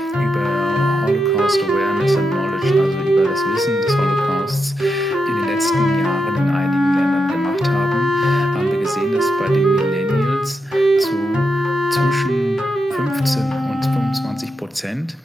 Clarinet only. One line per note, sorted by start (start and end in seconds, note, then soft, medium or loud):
0.00 0.15 E4 medium
0.13 1.08 F4 medium
1.07 1.39 G4 medium
1.38 1.54 G#4 medium
1.53 1.70 G4 medium
1.68 2.01 F4 medium
2.00 2.17 G4 medium
2.16 2.33 E4 medium
2.32 2.63 F4 medium
2.63 3.27 G4 medium
3.26 3.59 F4 medium
3.57 3.90 A#4 loud
3.89 4.54 G#4 medium
4.83 5.15 G4 medium
5.14 5.46 F4 medium
5.44 6.07 E4 loud
6.06 6.36 F4 medium
6.38 7.33 C#4 medium
7.31 7.56 E4 medium
7.54 7.64 G4 medium
7.62 8.57 F4 loud
8.55 8.84 G4 medium
8.85 9.04 G#4 medium
9.02 9.17 G4 medium
9.18 9.51 F4 medium
9.49 9.66 G4 medium
9.64 9.79 G#4 medium
9.80 10.12 A#4 medium
10.10 10.45 G#4 medium
10.73 11.06 G4 medium
11.04 11.36 E4 medium
11.35 12.30 F4 medium
12.28 12.60 G4 medium
12.59 12.77 G#4 medium
12.75 12.92 G4 medium
12.91 13.08 F4 medium
13.07 13.22 C#4 medium
13.21 14.76 C4 medium